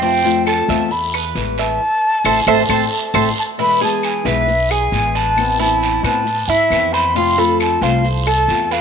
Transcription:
Already playing: F2
0.01 C3 F3 A3 C4 F4 G5, long guiro, maracas
0.24 F3 A3 C4 F4, maracas
0.46 A4 A5, short guiro, claves, maracas
0.68 E2 F3 A3 C4 F4 E5, short guiro, maracas
0.91 B5, muted nylon-string guitar stroke, long guiro, maracas
1.14 B4, claves, maracas
1.35 A1 E3 G#3 B3 E4, short guiro, maracas
1.58 E5 A5, short guiro, maracas
2.24 A1 A3 C4 E4 A4 C5 E5, long guiro, claves, maracas
2.47 A1 A3 C4 E4 A4 C5 E5, long guiro, claves, maracas
2.69 A1 A3 C4 E4 A4 C5 E5, long guiro, claves, maracas
3.14 A1 A3 C4 E4 A4 C5 E5, long guiro, claves, maracas
3.39 A5
3.58 B2 E3 G#3 B3 E4 B5, long guiro, maracas
3.81 E3 G#3 B3 E4 G#4 A5
4.03 G#5, short guiro, claves, maracas
4.25 B1 E3 G#3 B3 E4 B4 E5, short guiro, maracas
4.48 muted nylon-string guitar stroke, long guiro, maracas
4.71 G#4 G#5, claves, maracas
4.92 A1 E3 G#3 B3 E4, short guiro, maracas
5.15 B4 A5, short guiro, maracas
5.36 E3 B3 C4 E4, long guiro, claves, maracas
5.59 B3 C4 E4 A5
5.83 short guiro, maracas
6.03 A2 B3 C4 E4 B4 A5, short guiro, claves, maracas
6.26 muted nylon-string guitar stroke, long guiro, maracas
6.48 G#2 E4 E5, maracas
6.70 F2 E3 B3 C4 E4, short guiro, claves, maracas
6.93 C5 B5, short guiro, maracas
7.15 C3 F3 A3 C4 F4 C6, long guiro, maracas
7.37 F3 A3 C4 F4 A4 B5
7.60 A5, short guiro, claves, maracas
7.81 C2 F3 A3 C4 F4 C5 F5, short guiro, maracas
8.03 muted nylon-string guitar stroke, long guiro, maracas
8.26 A4 A5, claves, maracas
8.48 E2 A3 C4 F4, short guiro, maracas
8.71 B4 F5, short guiro, maracas

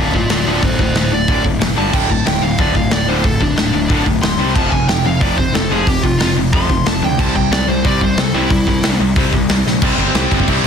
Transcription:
Already playing: D1
0.00 D2 A2 D3 D5 F5
0.14 D1 D2 A2 F4 D5, kick
0.30 D1 D2 A2 F4 D5, snare, open hi-hat
0.45 D1 D2 A2 D3 F4 D5
0.62 D1 D2 A2 A4 C5, kick, open hi-hat
0.79 D1 D2 A2 A4 C5, kick
0.95 D1 D2 A2 A4 C5, snare, open hi-hat
1.12 D1 D2 A2 D5
1.28 D1 D2 A2 D3, kick, open hi-hat
1.44 D1 D2 A2, kick
1.60 F1 D2 A2, snare, open hi-hat
1.76 G1 G2 D3 G3 A5
1.93 D1 D2 A2 D3 G5, kick, crash
2.09 D1 D2 A2 A5, kick
2.26 D1 D2 A2 G5, snare, open hi-hat
2.42 D1 D2 A2 F5
2.58 D1 D2 A2 D3 D5, kick, open hi-hat
2.75 D1 D2 A2 F5, kick
2.91 D1 D2 A2 D5, snare, open hi-hat
3.08 D1 D2 A2 D3 C5
3.24 D1 D2 A2 A4, kick, open hi-hat
3.40 D1 D2 A2 D4, kick
3.56 D1 D2 A2, snare, open hi-hat
3.73 D1 D2 A2
3.88 D1 D2 A2 D3, kick, open hi-hat
4.05 D1 D2 A2, kick
4.22 D1 D2 A2 C6, snare, open hi-hat
4.38 C2 C3 G3 C4
4.55 F1 F2 C3 F3 A5, kick, crash
4.71 F1 F2 C3 G#5, kick
4.88 F1 F2 C3 G5, snare, open hi-hat
5.05 F1 F2 C3 F5
5.21 F1 F2 C3 F3 D5, kick, open hi-hat
5.37 F1 F2 C3 C5, kick
5.54 F1 F2 C3 A4, snare, open hi-hat
5.70 F1 F2 C3 F3 G#4
5.87 F1 F2 C3 G4, kick, open hi-hat
6.03 F1 F2 C3 F4, kick
6.19 F1 F2 C3 F4, snare, open hi-hat
6.35 F1 F2 C3
6.53 F1 F2 C3 F3 C6, kick, open hi-hat
6.69 F1 F2 C3, kick
6.85 F1 F2 C3 A5, snare, open hi-hat
7.02 D2 F2 C3 G5
7.18 C2 C3 G3 C4 A5, kick, crash
7.35 C2 C3 G3 G5, kick
7.51 C2 C3 G3 D5, snare, open hi-hat
7.67 C2 C3 G3 C5
7.84 C2 C3 G3 C4 D5, kick, open hi-hat
8.01 C2 C3 G3 C5, kick
8.17 C2 C3 G3 A4, snare, open hi-hat
8.34 C2 C3 G3 C4 E4
8.50 C2 C3 G3, kick, open hi-hat
8.67 C2 C3 G3, kick
8.83 C2 C3 G3, snare, open hi-hat
9.00 C2 C3 G3
9.16 C2 C3 G3 C4, kick, open hi-hat
9.33 C2 C3 G3, kick
9.49 C2 C3 G3, snare, open hi-hat
9.66 A#1 C3 G3, snare
9.82 C2 C3 G3 C4, kick, crash
9.98 G1 C3 G3 C4, crash
10.15 C2 C3 G3 C4, snare, crash
10.31 G1 C3 G3 C4, kick, crash
10.40 kick
10.48 C2 C3 G3 C4, kick, crash
10.64 C2

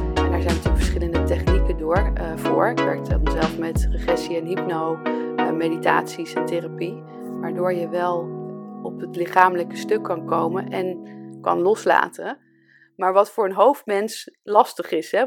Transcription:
Already playing: A#1 D#3 A#3 C#4 D#4 F#4 A#4
0.16 D#2 C#4 D#4 F#4 A#4
0.50 snare
0.66 C#2 C#4 D#4 F#4 A#4, kick, cross-stick
0.82 snare
1.15 D#2 C#4 D#4 F#4 A#4
1.47 C#3 G#3 B3 C#4 E4 G#4 B4, kick
1.96 C#4 E4 G#4 B4, kick
2.45 C#4 E4 G#4 B4
2.77 C#4 E4 G#4 B4
3.10 kick
3.26 C#4 E4 G#4 B4, cross-stick
3.43 snare
3.75 kick
4.08 D#3 B3 D#4 F#4 A#4
4.57 B3 D#4 F#4 A#4
5.06 B3 D#4 F#4 A#4
5.38 B3 D#4 F#4 A#4
5.87 B3 D#4 F#4 A#4
6.36 B3 D#4 F#4 A#4
6.69 G#3 B3 F#4
9.30 C#3 G#3 B3 E4

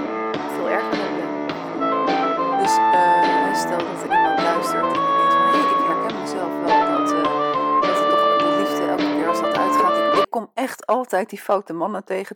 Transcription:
0.05 A2
0.34 D2, kick, open hi-hat
0.63 A2
0.78 snare
0.92 D2, snare, open hi-hat
1.20 D2
1.49 A1, kick, open hi-hat
1.78 A1 E5
1.94 C5
2.07 A1 G5, snare, open hi-hat
2.24 E5
2.35 A1 C5
2.54 G5
2.65 A2 A5, kick, open hi-hat
2.93 A1, kick
3.22 A1, snare, open hi-hat
3.51 E2
3.80 A1, kick, open hi-hat
4.08 A1 A5
4.26 G5
4.37 A1 E5, snare, open hi-hat
4.55 C5
4.66 E2 E5
4.83 C5
4.95 A1 C#5, kick, open hi-hat
5.23 E2
5.52 A1, snare, open hi-hat
5.81 A1
6.09 D2, kick, open hi-hat
6.39 D2
6.67 D2 A5, snare, open hi-hat
6.83 E5
6.96 D2 D#5
7.10 D5
7.25 D3 C5, kick, open hi-hat
7.40 D5
7.54 D2 C5, kick
7.82 D2 D5, snare, open hi-hat
8.11 A2
8.39 D2, kick, open hi-hat
8.68 D2
8.98 D2, snare, open hi-hat
9.25 A2 C5
9.43 D5
9.55 D2 C5, kick, open hi-hat
9.83 A2
9.89 D5
10.11 D2, snare, open hi-hat
10.16 D5

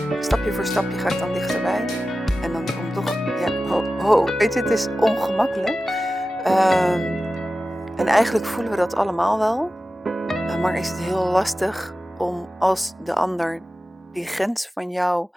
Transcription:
Already playing: D2 D3 F#3 A3 D4 F#4 A4 D5
0.11 A3 D4 F#4 D5
0.30 B1 B2 F#3 B3 C#4 D#4 F#4 B4 C#5, kick, closed hi-hat
0.70 F#3 C#4 D#4 F#4, closed hi-hat
1.09 B2 F#3 C#4 D#4 F#4 C#5, cross-stick, closed hi-hat
1.48 F#3 B3 C#4 D#4 F#4 C#5 D#5, closed hi-hat
1.68 C#4 D#4 F#4
1.89 closed hi-hat
2.08 C#4 D#4 F#4
2.27 F#3 C#4 D#4 F#4, kick, closed hi-hat
2.67 B2 F#3 C#4 D#4 F#4, cross-stick, closed hi-hat
3.07 D#5, closed hi-hat
3.26 B3 C#4 D#4 F#4 C#5
3.46 C#2 C#3 G#3 C#4 E4 C#5
4.28 B4
4.65 G#3 C#4 E4 C#5
5.07 C#5
5.67 E5
5.88 F#5
6.49 G#3 C#4 E4 B4
6.70 E2 E3 G#3 C#4 E4 B4 E5
7.99 G#3 C#4 E4 B4
10.05 G#3 C#4 E4 B4
10.28 E2 G#3 C#4 E4 B4 E5

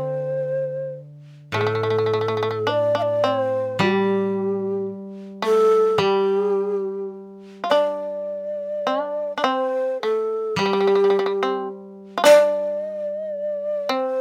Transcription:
Already playing: D3 C4 C5
1.52 A2 A3 G#4
1.61 A3
1.67 A3 A4
1.75 A3
1.83 A3
1.90 A3
1.98 A3
2.06 A3
2.13 A3
2.21 A3
2.28 A3
2.37 A3
2.43 A3
2.51 A3
2.67 D4 D5
2.95 D4 F5
3.02 D5
3.24 C4 C5
3.79 G3 G4
5.42 A3 A4
5.98 G3 G4
7.64 F4
7.70 D4 D5
8.87 D4
9.37 D4 D5
9.44 C4 C5
10.02 A3 A4
10.56 G3 G4
10.66 G3
10.73 G3
10.81 G3
10.87 G3
10.95 G3
11.04 G3
11.10 G3
11.19 G3
11.26 G3
11.43 C4
12.18 F4
12.24 D4 D5
12.82 D#5
12.98 D5
13.15 D#5
13.30 D5
13.89 C4 C5

